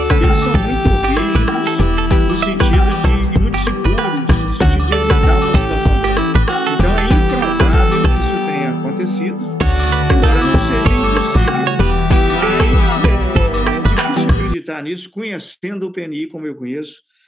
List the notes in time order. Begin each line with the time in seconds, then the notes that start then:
Already playing: D2 D3 A3 C#4 F#4 A4
0.10 D3 A3 C#4 F#4 B4, kick, cross-stick, shaker
0.23 kick, low woodblock, shaker
0.41 high agogo, shaker
0.54 A1 E3 A3 C#4 G4 A4, kick, shaker
0.73 shaker
0.85 G1, kick, shaker
1.03 G4, high agogo, shaker
1.16 E4, cross-stick, shaker
1.35 A1 B4, high agogo, shaker
1.47 cross-stick, low woodblock, shaker
1.66 A4, shaker
1.79 E1 E3 G3 B3 E4 G4, high agogo, shaker
1.98 A4, shaker
2.10 E3 G3 B3 G4, kick, shaker
2.29 high agogo, shaker
2.42 E5, shaker
2.60 E3 G3 B3 G4 B4, kick, cross-stick, shaker
2.73 kick, low woodblock, shaker
2.92 high agogo, shaker
3.04 B1 E3 G3 B3 G4 A4, kick, cross-stick, shaker
3.23 shaker
3.35 G1, kick, shaker
3.54 G4, high agogo, shaker
3.66 cross-stick, shaker
3.85 F#1 B4, high agogo, shaker
3.98 B4, cross-stick, low woodblock, shaker
4.16 shaker
4.29 A1 E3 G3 B3 G4, kick, cross-stick, high agogo, shaker
4.48 shaker
4.60 D2 D3 A3 C#4 F#4, kick, shaker
4.79 high agogo, shaker
4.91 A4 D5, shaker
5.10 D3 A3 C#4 F#4 B4, kick, cross-stick, shaker
5.23 kick, low woodblock, shaker
5.42 high agogo, shaker
5.54 A1 E3 A3 C#4 G4 A4, kick, shaker
5.73 shaker
5.85 G1, kick, shaker
6.03 G4, high agogo, shaker
6.16 E4, cross-stick, shaker
6.35 A1 B4, high agogo, shaker
6.47 F#4, cross-stick, low woodblock, shaker
6.66 A4, shaker
6.79 E1 E3 G3 B3 G4, high agogo, shaker
6.97 A4, shaker
7.10 E3 G3 B3 G4, kick, shaker
7.28 high agogo, shaker
7.41 E4 G4, shaker
7.60 E3 G3 B3 G4 B4, kick, cross-stick, shaker
7.73 A4, kick, low woodblock, shaker
7.92 high agogo, shaker
8.04 B1 E3 G3 B3 G4 A4, kick, cross-stick, shaker
8.23 shaker
9.60 D2 C#3 D3 A3 C#4 F#4 C#5 D5, kick, crash, shaker
9.78 high agogo, shaker
9.91 B4, shaker
10.10 D3 A3 C#4 F#4, kick, cross-stick, shaker
10.23 E4 A4, kick, shaker
10.41 high agogo, shaker
10.54 A1 E3 G3 A3 C#4 G4 C#5, kick, shaker
10.73 shaker
10.85 G1 A4 C#5, kick, shaker
11.03 high agogo, shaker
11.16 cross-stick, shaker
11.35 A1 F#4, high agogo, shaker
11.47 cross-stick, low woodblock, shaker
11.66 C#5, shaker
11.79 E1 E3 G3 B3 G4 B4 E5, open hi-hat, high agogo, shaker
11.97 shaker
12.10 E3 G3 B3 G4, kick, shaker
12.28 high agogo, shaker
12.41 G4 A4, shaker
12.60 E3 G3 B3 G4 A4, kick, cross-stick, shaker
12.73 kick, shaker
12.91 high agogo, shaker
13.04 B1 E3 G3 B3 G4 B4, kick, cross-stick, shaker
13.23 shaker
13.35 G1 A4, kick, shaker
13.53 high agogo, shaker
13.66 G4, cross-stick, shaker
13.85 F#1 B4, high agogo, shaker
13.97 B4, cross-stick, clap, low woodblock, shaker
14.16 E3 G3 B3 G4, shaker
14.29 A1, kick, cross-stick, open hi-hat, high agogo, shaker
14.47 shaker